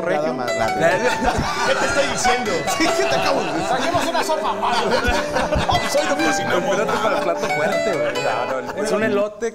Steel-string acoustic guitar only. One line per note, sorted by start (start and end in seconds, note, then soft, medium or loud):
0.00 0.42 A2 medium
0.00 0.91 E4 medium
0.00 0.22 A4 medium
0.23 1.54 G4 medium
0.47 1.08 E3 medium
0.91 1.80 E4 medium
1.15 1.75 E2 medium
1.15 2.43 C#4 medium
1.56 2.21 G4 medium
1.80 2.40 E3 medium
1.80 2.47 E4 medium
2.22 2.43 G4 medium
2.46 3.06 A2 medium
2.46 3.54 E4 medium
2.88 4.18 G4 medium
3.12 3.72 E3 medium
3.54 5.09 E4 medium
3.78 4.38 E2 medium
3.78 5.05 C#4 medium
4.20 5.06 G4 medium
4.45 4.84 G2 medium
4.84 5.08 F#2 medium
5.09 5.69 E2 medium
5.09 6.16 D4 medium
5.52 6.80 G#4 medium
5.75 6.34 E3 medium
6.16 7.03 D4 medium
6.40 6.99 B2 medium
6.40 7.67 B3 medium
6.81 7.45 G#4 medium
7.04 7.64 E3 medium
7.04 7.70 D4 medium
7.46 7.66 G#4 medium
7.70 8.29 E2 medium
7.70 8.76 D4 medium
8.13 9.22 G#4 medium
8.36 8.95 E3 medium
8.77 9.22 D4 medium
9.00 9.22 B2 medium
9.00 9.22 B3 medium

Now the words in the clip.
Chingada regio. madre. Ah, ¿Qué te estoy diciendo? Sí, ¿qué te acabo de decir? Trajimos una sopa, No, pues hoy no cocinamos. Espérate para el plato fuerte, güey. No, no, es un elote